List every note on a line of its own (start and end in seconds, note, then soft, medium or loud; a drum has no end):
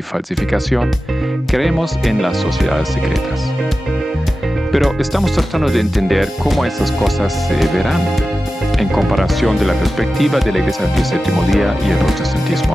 0.37 0.61 C2 medium
0.37 0.63 D#4 medium
0.37 0.64 A#4 medium
0.37 0.65 C5 medium
0.37 kick medium
0.37 closed hi-hat medium
0.66 0.89 C2 medium
0.66 muted clean electric guitar stroke soft
0.81 0.93 D#4 soft
0.81 0.93 A#4 medium
0.81 0.93 C5 medium
0.93 muted clean electric guitar stroke soft
0.93 kick loud
0.93 closed hi-hat medium
1.08 1.19 C2 medium
1.08 1.20 D#4 soft
1.08 1.21 A#4 soft
1.08 1.21 C5 medium
1.21 1.44 C3 medium
1.21 1.39 D#4 medium
1.21 1.36 A#4 medium
1.21 1.35 C5 medium
1.36 muted clean electric guitar stroke soft
1.48 4.80 C4 medium
1.48 4.80 A#4 medium
1.48 4.80 D#5 medium
1.48 muted clean electric guitar stroke soft
1.48 kick loud
1.48 closed hi-hat medium
1.64 1.75 C2 medium
1.64 1.75 D#4 medium
1.64 1.76 A#4 medium
1.64 1.77 C5 medium
1.76 muted clean electric guitar stroke soft
1.91 2.02 C2 medium
1.91 muted clean electric guitar stroke soft
2.04 2.17 C3 medium
2.04 muted clean electric guitar stroke soft
2.04 kick medium
2.04 closed hi-hat medium
2.19 2.32 D#4 medium
2.19 2.33 A#4 medium
2.19 2.33 C5 medium
2.32 2.45 G2 medium
2.32 2.47 D#4 medium
2.32 2.47 A#4 medium
2.32 2.47 C5 medium
2.47 2.58 B1 medium
2.60 2.84 C2 medium
2.60 2.78 D#4 medium
2.60 2.76 A#4 medium
2.60 2.74 C5 medium
2.60 kick loud
2.60 closed hi-hat medium
2.76 muted clean electric guitar stroke soft
2.88 3.11 C2 medium
2.88 muted clean electric guitar stroke soft
3.03 3.15 D#4 soft
3.03 3.16 A#4 medium
3.03 3.15 C5 medium
3.16 3.34 D#4 medium
3.16 3.31 A#4 medium
3.16 3.30 C5 loud
3.16 kick loud
3.16 closed hi-hat medium
3.31 3.42 C2 medium
3.31 muted clean electric guitar stroke soft
3.44 3.67 C3 medium
3.44 muted clean electric guitar stroke soft
3.59 3.71 D#4 soft
3.59 3.72 A#4 soft
3.59 3.71 C5 soft
3.71 muted clean electric guitar stroke soft
3.71 kick loud
3.71 closed hi-hat medium
3.86 3.98 C2 medium
3.86 3.98 D#4 soft
3.86 3.99 A#4 medium
3.86 4.00 C5 medium
4.00 4.14 D#4 medium
4.00 4.14 A#4 medium
4.00 4.13 C5 medium
4.14 4.25 D#2 medium
4.14 muted clean electric guitar stroke soft
4.27 muted clean electric guitar stroke soft
4.27 kick medium
4.27 closed hi-hat medium
4.43 4.54 A#1 medium
4.43 4.54 D#4 soft
4.43 4.55 A#4 medium
4.43 4.55 C5 medium
4.56 4.68 D#1 medium
4.56 4.73 D#4 medium
4.56 4.71 A#4 medium
4.56 4.70 C5 medium
4.71 4.84 E1 medium
4.71 muted clean electric guitar stroke soft
4.83 5.07 F1 loud
4.83 5.09 D#4 medium
4.83 5.10 G#4 medium
4.83 5.10 C5 medium
4.83 kick loud
4.83 closed hi-hat medium
5.11 5.35 F1 loud
5.11 muted clean electric guitar stroke soft
5.11 open hi-hat medium
5.26 5.38 D#4 soft
5.26 5.39 G#4 medium
5.26 5.39 C5 medium
5.39 kick loud
5.39 snare medium
5.39 clap medium
5.39 closed hi-hat medium
5.55 5.66 F1 medium
5.55 5.67 D#4 soft
5.55 5.67 G#4 medium
5.55 5.67 C5 medium
5.67 5.91 F2 medium
5.67 5.85 D#4 medium
5.67 5.82 G#4 medium
5.67 5.81 C5 medium
5.67 open hi-hat medium
5.82 muted clean electric guitar stroke soft
5.94 9.26 C4 medium
5.94 9.26 G#4 medium
5.94 9.26 F5 medium
5.94 muted clean electric guitar stroke soft
5.94 kick loud
5.94 closed hi-hat medium
6.10 6.21 F1 medium
6.10 6.23 D#4 soft
6.10 6.24 G#4 soft
6.10 6.24 C5 medium
6.22 muted clean electric guitar stroke soft
6.22 open hi-hat medium
6.38 6.49 F1 medium
6.38 muted clean electric guitar stroke soft
6.50 6.64 F2 loud
6.50 muted clean electric guitar stroke soft
6.50 kick medium
6.50 snare medium
6.50 clap medium
6.50 closed hi-hat medium
6.66 6.78 D#4 medium
6.66 6.79 G#4 medium
6.66 6.80 C5 medium
6.78 6.91 C2 medium
6.78 6.93 D#4 medium
6.78 6.94 G#4 medium
6.78 6.93 C5 medium
6.78 open hi-hat medium
6.93 7.04 E1 medium
6.93 muted clean electric guitar stroke soft
7.07 7.30 F1 loud
7.07 7.24 D#4 medium
7.07 7.22 G#4 medium
7.07 7.22 C5 medium
7.07 kick medium
7.07 closed hi-hat medium
7.23 muted clean electric guitar stroke soft
7.34 7.57 F1 medium
7.34 muted clean electric guitar stroke soft
7.34 open hi-hat medium
7.50 7.63 D#4 soft
7.50 7.63 G#4 soft
7.50 7.62 C5 medium
7.62 7.81 D#4 medium
7.62 7.79 G#4 medium
7.62 7.78 C5 loud
7.62 kick loud
7.62 snare loud
7.62 clap medium
7.62 closed hi-hat medium
7.77 7.88 F1 medium
7.77 muted clean electric guitar stroke medium
7.90 8.13 F2 medium
7.90 muted clean electric guitar stroke soft
7.90 open hi-hat medium
8.06 8.19 D#4 soft
8.06 8.18 G#4 soft
8.06 8.18 C5 soft
8.18 8.36 D#4 medium
8.18 8.34 G#4 medium
8.18 8.33 C5 medium
8.18 kick medium
8.18 closed hi-hat medium
8.33 8.44 G1 medium
8.33 muted clean electric guitar stroke soft
8.46 muted clean electric guitar stroke soft
8.46 open hi-hat medium
8.61 8.72 G#1 medium
8.61 8.75 D#4 soft
8.61 8.74 G#4 soft
8.61 8.74 C5 medium
8.74 muted clean electric guitar stroke soft
8.74 kick loud
8.74 high tom soft
8.89 9.00 F1 medium
8.89 9.02 D#4 medium
8.89 9.02 G#4 medium
8.89 9.02 C5 medium
9.02 9.14 A#1 medium
9.02 9.20 D#4 medium
9.02 9.18 G#4 medium
9.02 9.17 C5 medium
9.02 mid tom medium
9.17 9.28 B1 medium
9.17 muted clean electric guitar stroke soft
9.17 floor tom medium
9.29 9.53 C2 medium
9.29 11.48 C3 medium
9.29 11.49 C4 medium
9.29 12.74 D#4 medium
9.29 9.56 D#4 medium
9.29 11.49 D#4 medium
9.29 9.56 A#4 medium
9.29 11.49 A#4 medium
9.29 12.74 C5 medium
9.29 9.57 C5 medium
9.29 11.50 D5 medium
9.29 12.74 G5 medium
9.29 kick loud
9.29 crash medium
9.57 9.81 C2 medium
9.57 muted clean electric guitar stroke soft
9.57 open hi-hat medium
9.73 9.85 D#4 medium
9.73 9.86 A#4 medium
9.73 9.85 C5 medium
9.85 kick loud
9.85 snare loud
9.85 clap medium
9.85 closed hi-hat medium
10.00 10.11 C2 medium
10.00 10.13 D#4 soft
10.00 10.14 A#4 medium
10.00 10.13 C5 medium
10.13 10.36 C3 medium
10.13 10.31 D#4 medium
10.13 10.29 A#4 medium
10.13 10.28 C5 medium
10.13 open hi-hat medium
10.29 muted clean electric guitar stroke soft
10.41 muted clean electric guitar stroke soft
10.41 kick loud
10.41 closed hi-hat medium
10.56 10.67 C2 medium
10.56 10.68 D#4 medium
10.56 10.70 A#4 soft
10.56 10.70 C5 medium
10.69 muted clean electric guitar stroke soft
10.69 open hi-hat medium
10.84 10.95 C2 medium
10.84 muted clean electric guitar stroke soft
10.96 11.10 C3 loud
10.96 muted clean electric guitar stroke soft
10.96 kick loud
10.96 snare loud
10.96 clap medium
10.96 closed hi-hat medium
11.12 11.23 D#4 medium
11.12 11.24 A#4 medium
11.12 11.25 C5 medium
11.24 11.37 G2 medium
11.24 11.39 D#4 medium
11.24 11.39 A#4 medium
11.24 11.39 C5 medium
11.24 open hi-hat medium
11.39 11.50 B1 medium
11.39 muted clean electric guitar stroke soft
11.51 11.76 C2 medium
11.51 12.74 C3 medium
11.51 12.74 C4 medium
11.51 12.74 D#4 medium
11.51 11.70 D#4 medium
11.51 12.74 A#4 medium
11.51 11.68 A#4 medium
11.51 11.67 C5 medium
11.51 11.60 C#5 medium
11.51 kick loud
11.51 closed hi-hat medium
11.61 12.74 D5 medium
11.68 muted clean electric guitar stroke soft
11.80 12.03 C2 medium
11.80 muted clean electric guitar stroke soft
11.80 open hi-hat medium
11.96 12.08 D#4 soft
11.96 12.09 A#4 soft
11.96 12.08 C5 medium
12.08 12.26 D#4 medium
12.08 12.25 A#4 medium
12.08 12.24 C5 medium
12.08 kick loud
12.08 snare loud
12.08 clap medium
12.08 closed hi-hat medium
12.24 12.34 C2 medium
12.24 muted clean electric guitar stroke soft
12.36 12.59 C3 medium
12.36 muted clean electric guitar stroke soft
12.36 open hi-hat medium
12.53 12.65 D#4 soft
12.53 12.65 A#4 medium
12.53 12.64 C5 medium
12.64 muted clean electric guitar stroke soft
12.64 kick loud
12.64 closed hi-hat medium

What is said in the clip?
falsificación, creemos en las sociedades secretas. Pero estamos tratando de entender cómo estas cosas se verán en comparación de la perspectiva de la Iglesia del séptimo día y el protestantismo